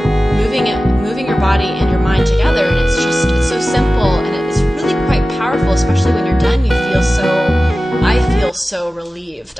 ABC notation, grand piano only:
X:1
M:4/4
L:1/16
Q:"Swing 16ths" 1/4=113
K:B
V:1 name="Grand piano"
[D,G,B,F]3 z [D,G,B,F]3 z2 [D,G,B,F]3 z [D,G,B,F]3 | z2 [E,B,CG]3 z [E,B,CG]3 z2 [E,B,CA]3 [E,A,CF]2- | [E,A,CF]3 z [E,A,CF]3 z2 [E,A,CF]3 z [E,A,CF]3 | z2 [D,F,B,F]3 z [D,F,B,F]3 z2 [D,A,B,F]3 z2 |]